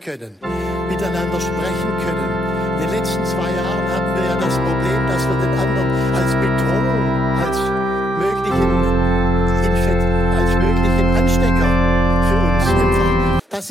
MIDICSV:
0, 0, Header, 1, 2, 480
1, 0, Start_track
1, 0, Key_signature, -1, "major"
1, 0, Tempo, 1022147
1, 204, Time_signature, 4, 2, 24, 8
1, 683, Tempo, 993377
1, 3083, Tempo, 1047120
1, 5003, Tempo, 1022147
1, 6311, End_track
2, 0, Start_track
2, 0, Title_t, "Pipe organ"
2, 0, Program_c, 0, 19
2, 203, Note_on_c, 0, 36, 53
2, 203, Note_on_c, 0, 69, 43
2, 204, Note_on_c, 0, 48, 47
2, 204, Note_on_c, 0, 65, 41
2, 206, Note_on_c, 0, 53, 43
2, 2097, Note_off_c, 0, 36, 0
2, 2098, Note_off_c, 0, 48, 0
2, 2098, Note_off_c, 0, 65, 0
2, 2098, Note_off_c, 0, 69, 0
2, 2099, Note_off_c, 0, 53, 0
2, 2115, Note_on_c, 0, 55, 52
2, 2116, Note_on_c, 0, 48, 69
2, 2116, Note_on_c, 0, 64, 53
2, 2117, Note_on_c, 0, 70, 55
2, 2118, Note_on_c, 0, 36, 59
2, 3539, Note_off_c, 0, 55, 0
2, 3539, Note_off_c, 0, 64, 0
2, 3540, Note_off_c, 0, 36, 0
2, 3540, Note_off_c, 0, 48, 0
2, 3540, Note_off_c, 0, 70, 0
2, 3558, Note_on_c, 0, 67, 82
2, 4032, Note_off_c, 0, 67, 0
2, 4038, Note_on_c, 0, 53, 38
2, 4039, Note_on_c, 0, 29, 48
2, 4039, Note_on_c, 0, 41, 47
2, 4040, Note_on_c, 0, 60, 39
2, 4041, Note_on_c, 0, 69, 77
2, 4981, Note_off_c, 0, 69, 0
2, 4999, Note_on_c, 0, 72, 86
2, 5468, Note_off_c, 0, 72, 0
2, 5484, Note_on_c, 0, 74, 81
2, 5941, Note_off_c, 0, 29, 0
2, 5941, Note_off_c, 0, 41, 0
2, 5941, Note_off_c, 0, 53, 0
2, 5942, Note_off_c, 0, 60, 0
2, 5950, Note_off_c, 0, 74, 0
2, 5966, Note_on_c, 0, 40, 49
2, 5966, Note_on_c, 0, 67, 42
2, 5967, Note_on_c, 0, 28, 49
2, 5967, Note_on_c, 0, 55, 41
2, 5967, Note_on_c, 0, 72, 88
2, 5968, Note_on_c, 0, 60, 42
2, 6311, Note_off_c, 0, 28, 0
2, 6311, Note_off_c, 0, 40, 0
2, 6311, Note_off_c, 0, 55, 0
2, 6311, Note_off_c, 0, 60, 0
2, 6311, Note_off_c, 0, 67, 0
2, 6311, Note_off_c, 0, 72, 0
2, 6311, End_track
0, 0, End_of_file